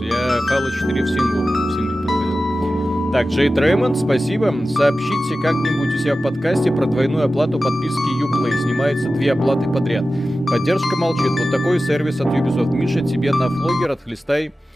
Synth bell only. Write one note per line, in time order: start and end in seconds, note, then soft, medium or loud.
0.11 0.29 D6 loud
0.29 0.47 E6 medium
0.48 1.21 G6 loud
1.19 1.45 D6 medium
1.47 1.54 D#6 medium
1.55 2.09 E6 loud
2.08 3.11 B5 medium
4.76 5.09 D6 medium
5.12 5.48 C#6 medium
5.47 5.65 D6 medium
5.65 6.15 A6 medium
7.62 7.98 D6 medium
7.97 8.34 C#6 medium
8.33 8.49 D6 medium
8.51 9.01 A6 medium
10.47 10.84 D6 medium
10.83 11.19 C6 medium
11.19 11.35 D6 medium
11.37 11.86 A6 medium
13.33 13.69 D6 medium
13.69 13.86 C6 medium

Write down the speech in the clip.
Я Хала 4 в сингл, в сингле проходил. Так, Джейд Рэймонд, спасибо. Сообщите как-нибудь у себя в подкасте про двойную оплату подписки Uplay. Снимаются две оплаты подряд. Поддержка молчит. Вот такой сервис от Ubisoft. Миша, тебе на флогер отхлестай...